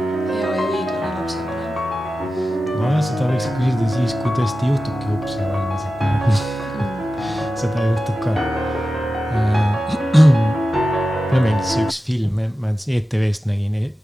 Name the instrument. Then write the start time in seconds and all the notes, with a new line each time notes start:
grand piano
Already playing: F#2
0.00 F#3
0.14 D#4
0.29 C5
0.43 D#5
0.58 C6
0.73 G#5
0.87 D#5
1.02 E2
1.17 E3
1.33 E4
1.48 C#5
1.62 E5
1.76 C#6
1.91 G#5
2.05 E5
2.20 F#2
2.36 F#3
2.51 D4
2.66 D5
2.82 G#2
2.97 D#3
3.13 D#4
3.29 C5
3.45 C#2
3.60 G#2
3.77 E4
3.92 C#5
4.09 E5
4.25 C#6
4.42 G#5
4.59 E5
4.75 C#2
4.91 G#2
5.07 E4
5.22 C#5
5.38 E5
5.54 C#6
5.70 G#5
5.86 E5
6.01 C#2 G#5
6.21 C#5
6.40 B4
6.60 C#5
6.79 G#5
6.98 E4
7.18 G#2 G#5
7.38 C#5
7.57 B4
7.77 C#5
7.96 G#5
8.16 E4
8.35 D#1 D#2 F#5
8.56 C5
8.75 A#4
8.94 C5
9.15 F#5
9.34 F#4
9.54 E2 G#5
9.74 C#5
9.95 B4
10.00 C#4
10.15 C#5
10.34 G#5
10.44 C#4
10.54 E4
10.73 F#1 F#2 A5
10.93 C#5
11.12 B4
11.32 C#5
11.51 A5
11.69 E4